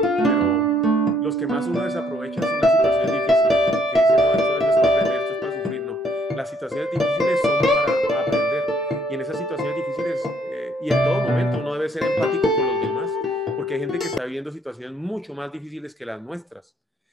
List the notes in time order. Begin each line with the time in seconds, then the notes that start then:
Already playing: F#2 D4
0.03 F4
0.18 A3
0.25 D4
0.41 F#2
0.83 A3
1.07 G3
1.49 B3
1.74 G3 D5
2.37 G3
2.42 D5
2.63 E5
2.79 G4
2.84 D5
3.04 G3 D5
3.29 E5
3.45 G4
3.50 D5
3.67 G3
3.73 D5
3.95 E5
4.09 G4
4.18 D5
4.34 G3
4.38 D5
4.60 E5
4.77 G4
4.84 D5
5.01 G3
5.05 D5
5.42 G4
5.65 G3
6.05 D5
6.30 D3
6.72 C5
6.96 D3
7.00 D5
7.20 C5
7.44 D5
7.60 D3 D5
7.87 C5
8.03 A4
8.09 D5
8.27 D3
8.32 D5
8.68 A4
8.91 D3
9.33 A4
9.58 D3 C5
9.99 C5
10.24 D3 C5
10.90 C3 D5
11.27 B2
11.54 A2
12.01 C5
12.17 A2
12.23 G4
12.44 A4
12.58 G4
12.83 A2
13.24 G4
13.47 A2
13.89 F#4
14.00 A4
14.13 A2